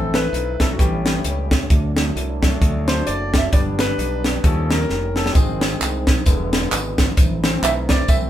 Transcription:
Already playing: fingered electric bass A1, grand piano E3 A3 C4 A4, french horn section E3 A3 C4 E4, tonewheel organ C4 E4 A4 E5
0.14 grand piano B4, snare, closed hi-hat
0.33 fingered electric bass B1, closed hi-hat
0.60 fingered electric bass C2, grand piano A4, kick, snare, closed hi-hat
0.72 grand piano F#4
0.78 fingered electric bass A1, grand piano G3 B3 C#4 G4, french horn section G3 A3 C#4, tonewheel organ A3 G4 C#5, kick, closed hi-hat
1.06 snare, closed hi-hat
1.24 fingered electric bass C#2, closed hi-hat
1.51 kick, snare, closed hi-hat
1.70 fingered electric bass D2, french horn section D3 F#3 D4, tonewheel organ D4 F#4 D5, kick, closed hi-hat
1.97 snare, closed hi-hat
2.16 fingered electric bass C2, closed hi-hat
2.42 grand piano F#3 A3 D4, kick, snare, closed hi-hat
2.61 fingered electric bass D2, kick, closed hi-hat
2.88 grand piano C5, snare, closed hi-hat
3.07 fingered electric bass F#1, grand piano D5, closed hi-hat
3.34 kick, snare, closed hi-hat
3.38 grand piano E5
3.52 fingered electric bass G1, grand piano G3 B3 D4 D5, french horn section G3 B3, tonewheel organ B3 D4 G4 D5, kick, closed hi-hat
3.79 grand piano B4, snare, closed hi-hat
3.98 fingered electric bass B1, closed hi-hat
4.24 snare, closed hi-hat
4.44 fingered electric bass D#2, french horn section D#3 A#3 C#4, grand piano F3 G3 C#4 A4, tonewheel organ A#3 D#4 C#5, kick, closed hi-hat
4.70 grand piano A#4, snare, closed hi-hat
4.89 fingered electric bass F1, snare
5.16 grand piano A4, snare
5.26 grand piano G4, snare
5.34 fingered electric bass G#1, grand piano D#3 G#3 C4 G#4, french horn section G#3 C4 D#4, tonewheel organ G#3 C4 D#4 C5, kick, closed hi-hat, tambourine
5.61 snare, closed hi-hat, tambourine
5.81 fingered electric bass C2, clap, closed hi-hat, tambourine
6.07 kick, snare, closed hi-hat, tambourine
6.26 fingered electric bass E1, grand piano D3 G#3 B3, french horn section E3 G#3 B3 D4, tonewheel organ D4 E4 B4, kick, closed hi-hat, tambourine
6.53 snare, closed hi-hat, tambourine
6.72 fingered electric bass G#1, clap, closed hi-hat, tambourine
6.98 kick, snare, closed hi-hat, tambourine
7.17 fingered electric bass A1, tonewheel organ A3 C4 C5, french horn section A3 C4 E4, kick, closed hi-hat, tambourine
7.44 grand piano E3 A3 C4, snare, closed hi-hat, tambourine
7.62 fingered electric bass B1, grand piano E5, clap, closed hi-hat, tambourine
7.89 grand piano D5, kick, snare, closed hi-hat, tambourine
8.08 fingered electric bass C2, grand piano E3 A3 C4 E5, kick, closed hi-hat, tambourine

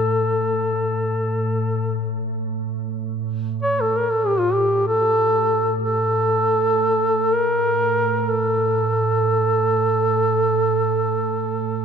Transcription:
Already playing: ambient pad A2, duduk A4
3.63 duduk C#5
3.81 duduk A4
3.97 duduk A#4
4.11 duduk A4
4.26 duduk G4
4.39 duduk F4
4.53 duduk G4
4.88 duduk A4
5.83 duduk A4
7.33 duduk A#4
8.20 duduk A#4
8.30 duduk A4
11.12 ambient pad A2

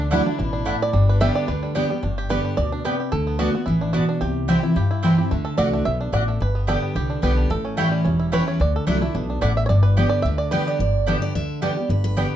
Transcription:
Already playing: upright bass D2, steel-string acoustic guitar D3, five-string banjo A3, fiddle D4
0.00 five-string banjo D4
0.11 steel-string acoustic guitar F#3 A3 D4 E4, mandolin A3 E4 D5 F#5, five-string banjo D4, fiddle E4
0.25 fiddle D4, five-string banjo D4, steel-string acoustic guitar D4 E4
0.38 upright bass A1, steel-string acoustic guitar B2, five-string banjo D4, fiddle E4
0.53 five-string banjo D4
0.65 steel-string acoustic guitar A2, mandolin A3 E4 D5 F#5, five-string banjo A3
0.82 five-string banjo D5
0.87 fiddle E4
0.93 upright bass G1, steel-string acoustic guitar G2, five-string banjo G3, fiddle D4
1.09 five-string banjo B4
1.21 steel-string acoustic guitar D3 G3 B3 G4, mandolin B3 G4 D5 G5, five-string banjo E5
1.35 five-string banjo D5
1.48 upright bass D2, steel-string acoustic guitar D3, five-string banjo B4
1.63 five-string banjo G3
1.75 steel-string acoustic guitar D3 G3 B3 G4, mandolin B3 G4 D5 G5, five-string banjo D4
1.90 five-string banjo G3, steel-string acoustic guitar B3 G4
2.03 upright bass G1, steel-string acoustic guitar G2, five-string banjo D4
2.18 five-string banjo G4
2.29 steel-string acoustic guitar D3 G3 B3 G4, mandolin B3 G4 D5 G5, five-string banjo B4
2.45 five-string banjo D4
2.57 upright bass D2, steel-string acoustic guitar B2, five-string banjo D5
2.72 five-string banjo D4
2.85 steel-string acoustic guitar C3, mandolin B3 G4 D5 G5, five-string banjo B4
3.00 five-string banjo G4
3.12 upright bass D2, steel-string acoustic guitar D3, five-string banjo A4
3.27 five-string banjo B3
3.39 steel-string acoustic guitar D3 A3 B3 F#4, mandolin B3 F#4 D5 A5, five-string banjo F#4
3.54 five-string banjo B3, steel-string acoustic guitar B3 F#4
3.66 upright bass A1, steel-string acoustic guitar E3, five-string banjo E4
3.81 five-string banjo D4
3.93 steel-string acoustic guitar B2, mandolin B3 F#4 D5 A5, five-string banjo F#4
4.09 five-string banjo D4
4.21 upright bass C2, steel-string acoustic guitar C3, five-string banjo G4
4.48 steel-string acoustic guitar E3 G3 C4 E4, mandolin C4 E4 C5 G5, five-string banjo G4
4.63 steel-string acoustic guitar C4 E4, five-string banjo E4
4.76 steel-string acoustic guitar G2, upright bass G2, five-string banjo G4
4.91 five-string banjo E4
5.03 steel-string acoustic guitar E3 G3 C4 E4, mandolin C4 E4 C5 G5, five-string banjo C4
5.18 steel-string acoustic guitar C4 E4, five-string banjo G4
5.31 upright bass D2, steel-string acoustic guitar D3, five-string banjo A3
5.45 five-string banjo A4
5.57 upright bass C2, steel-string acoustic guitar D3 A3 D4 F#4, mandolin A3 F#4 D5 F#5, five-string banjo D5
5.73 five-string banjo A3
5.85 upright bass B1, steel-string acoustic guitar B2, five-string banjo E5
6.01 five-string banjo D4
6.12 upright bass A1, steel-string acoustic guitar A2, mandolin A3 F#4 D5 F#5, five-string banjo D5
6.28 five-string banjo A3
6.40 upright bass G1, steel-string acoustic guitar G2, five-string banjo B4
6.55 five-string banjo B3
6.67 steel-string acoustic guitar D3 G3 B3 G4, mandolin B3 G4 D5 G5, five-string banjo A4
6.82 five-string banjo B3
6.95 upright bass C2, steel-string acoustic guitar D3, five-string banjo G4
7.10 five-string banjo D4
7.22 upright bass B1, steel-string acoustic guitar D3 G3 B3 G4, mandolin B3 G4 D5 G5, five-string banjo B4
7.37 five-string banjo D4
7.50 upright bass A1, steel-string acoustic guitar A2, five-string banjo A4
7.65 five-string banjo C#4
7.77 steel-string acoustic guitar E3 G3 C#4 E4, mandolin A3 E4 C#5 G5, five-string banjo E4
7.92 five-string banjo G3
8.05 upright bass E1, steel-string acoustic guitar E2, five-string banjo C#4
8.20 five-string banjo E4
8.32 steel-string acoustic guitar E3 G3 C#4 E4, mandolin A3 E4 C#5 G5, five-string banjo B4
8.48 five-string banjo C#5
8.60 upright bass D2, steel-string acoustic guitar D3, five-string banjo D5
8.76 five-string banjo A4
8.87 upright bass C2, steel-string acoustic guitar F#3 A3 D4 E4, mandolin A3 E4 D5 F#5, five-string banjo D4
9.01 five-string banjo A3, steel-string acoustic guitar D4 E4
9.15 upright bass B1, steel-string acoustic guitar B2, five-string banjo D4
9.30 five-string banjo D4
9.41 upright bass A1, steel-string acoustic guitar A2, mandolin A3 E4 D5 F#5, five-string banjo D5
9.57 five-string banjo E5
9.66 upright bass G1, steel-string acoustic guitar G2, five-string banjo C#5 D5
9.83 five-string banjo B4
9.97 steel-string acoustic guitar D3 G3 B3 G4, mandolin B3 G4 D5 G5, five-string banjo G4
10.10 five-string banjo D5
10.22 upright bass D2, steel-string acoustic guitar D3, five-string banjo E5
10.38 five-string banjo D5
10.51 steel-string acoustic guitar D3 G3 B3 G4 B4, mandolin B3 G4 D5 G5, five-string banjo B4
10.67 five-string banjo G4, steel-string acoustic guitar D5
10.79 upright bass G1, steel-string acoustic guitar G2 D5
11.07 steel-string acoustic guitar D3 G3 B3 G4 E5, five-string banjo G3 B3 D4, mandolin B3 G4 D5 G5
11.22 steel-string acoustic guitar D5
11.34 upright bass D2, steel-string acoustic guitar D3 E5
11.62 steel-string acoustic guitar D3 G3 B3 G4 D5, five-string banjo G3 B3 D4, mandolin B3 G4 D5 G5
11.77 steel-string acoustic guitar B3 G4
11.89 upright bass G1, steel-string acoustic guitar G2 B4
12.04 steel-string acoustic guitar B4
12.17 steel-string acoustic guitar D3 G3 B3 G4, five-string banjo G3 B3 D4, mandolin B3 G4 D5 G5

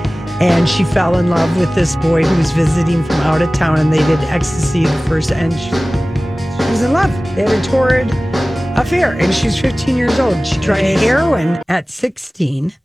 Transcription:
Already playing: clean electric guitar B3 D#4 G#4
0.04 picked electric bass G#1, clean electric guitar G#2 D#3 F#3 B3 D#4 G#4, kick, closed hi-hat
0.25 clean electric guitar F#3 B3 D#4 G#4, closed hi-hat
0.47 picked electric bass G#1, clean electric guitar F#3 B3 D#4 G#4, snare, closed hi-hat
0.69 picked electric bass G#1, clean electric guitar F#3 B3 D#4 G#4, closed hi-hat
0.91 picked electric bass G#1, clean electric guitar G#2 D#3 F#3 B3 D#4 G#4, kick, closed hi-hat
1.13 picked electric bass G#1, clean electric guitar F#3 B3 D#4 G#4, kick, closed hi-hat
1.34 picked electric bass G#1, clean electric guitar F#3 B3 D#4 G#4, snare, closed hi-hat
1.57 picked electric bass G#1, clean electric guitar F#3 B3 D#4 G#4, closed hi-hat
1.79 picked electric bass C#2, clean electric guitar C#3 F#3 B3 F#4 G#4, kick, closed hi-hat
2.00 clean electric guitar B3 F#4 G#4, closed hi-hat
2.22 picked electric bass C#2, clean electric guitar F#3 B3 F#4 G#4, snare, closed hi-hat
2.45 picked electric bass C#2, clean electric guitar B3 F#4 G#4, kick, closed hi-hat
2.66 picked electric bass C#2, clean electric guitar C#3 F#3 B3 F#4 G#4, kick, closed hi-hat
2.88 picked electric bass C#2, clean electric guitar B3 F#4 G#4, closed hi-hat
3.09 picked electric bass C#2, clean electric guitar F#3 B3 F#4 G#4, snare, closed hi-hat
3.31 picked electric bass C#2, clean electric guitar B3 F#4 G#4, closed hi-hat
3.53 picked electric bass C#2, clean electric guitar C#3 F#3 B3 F#4 G#4, kick, closed hi-hat
3.75 clean electric guitar B3 F#4 G#4, closed hi-hat
3.97 picked electric bass C#2, clean electric guitar F#3 B3 F#4 G#4, snare, closed hi-hat
4.18 picked electric bass C#2, clean electric guitar B3 F#4 G#4, closed hi-hat
4.39 picked electric bass C#2, clean electric guitar C#3 F#3 B3 F#4 G#4, kick, closed hi-hat
4.60 picked electric bass C#2, clean electric guitar B3 F#4 G#4, kick, closed hi-hat
4.83 picked electric bass C#2, clean electric guitar F#3 B3 F#4 G#4, snare, closed hi-hat
5.05 picked electric bass C#2, clean electric guitar B3 F#4 G#4, kick, closed hi-hat
5.27 picked electric bass F#1, clean electric guitar F#3 A#3 C#4 F4, kick, closed hi-hat
5.49 clean electric guitar A#3 C#4 F4, closed hi-hat
5.71 picked electric bass F#1, clean electric guitar F#3 A#3 C#4 F4, snare, closed hi-hat
5.93 picked electric bass F#1, clean electric guitar A#3 C#4 F4 A#4, kick, closed hi-hat
6.15 picked electric bass F#1, clean electric guitar F#3 A#3 C#4 F4, kick, closed hi-hat
6.36 picked electric bass F#1, clean electric guitar A#3 C#4 F4 A#4, closed hi-hat
6.58 picked electric bass F#1, clean electric guitar F#3 A#3 C#4 F4, snare, closed hi-hat
6.81 picked electric bass F#1, clean electric guitar A#3 C#4 F4, closed hi-hat
7.03 picked electric bass F#1, clean electric guitar F#3 A#3 C#4 F4, kick, closed hi-hat
7.24 clean electric guitar A#3 C#4 F4, closed hi-hat
7.45 picked electric bass F#1, clean electric guitar F#3 A#3 C#4 F4, snare, closed hi-hat
7.66 picked electric bass F#1, clean electric guitar A#3 C#4 F4 A#4, closed hi-hat
7.89 picked electric bass F#1, clean electric guitar F#3 A#3 C#4 D#4 F4, kick, closed hi-hat
8.01 clean electric guitar F4
8.10 picked electric bass F#1, clean electric guitar A#3 C#4 F4 A#4, kick, closed hi-hat
8.32 picked electric bass F#1, clean electric guitar F#3 A#3 C#4 F4, snare, closed hi-hat
8.54 picked electric bass F#1, clean electric guitar A#3 C#4 F4, closed hi-hat
8.76 picked electric bass D#2, clean electric guitar D#3 F#3 A#3 F4, kick, closed hi-hat
8.98 clean electric guitar F#3 A#3 F4, closed hi-hat
9.20 picked electric bass D#2, clean electric guitar D#3 F#3 A#3 D#4 F4, snare, closed hi-hat
9.42 picked electric bass D#2, clean electric guitar F#3 A#3 F4 G#4, kick, closed hi-hat
9.53 clean electric guitar A#4
9.64 picked electric bass D#2, clean electric guitar D#3 F#3 A#3 F4, kick, closed hi-hat
9.84 picked electric bass D#2, clean electric guitar F#3 A#3 F4 A#4, closed hi-hat
10.07 picked electric bass D#2, clean electric guitar D#3 F#3 A#3 D#4 F4, snare, closed hi-hat
10.29 picked electric bass D#2, clean electric guitar F#3 A#3 F4, closed hi-hat
10.50 picked electric bass D#2, clean electric guitar D#3 F#3 A#3 F4, kick, closed hi-hat
10.73 clean electric guitar F#3 A#3 D#4 F4, closed hi-hat
10.85 clean electric guitar F4
10.95 picked electric bass D#2, clean electric guitar D#3 F#3 A#3 D#4 F4, snare, closed hi-hat
11.17 picked electric bass D#2, clean electric guitar F#3 A#3 F4 A#4, closed hi-hat
11.39 clean electric guitar D#3 F#3 A#3 F4

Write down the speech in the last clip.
And she fell in love with this boy who was visiting from out of town, and they did ecstasy the first. And she, she was in love. They had a torrid affair, and she was 15 years old. She tried Nice. heroin at 16.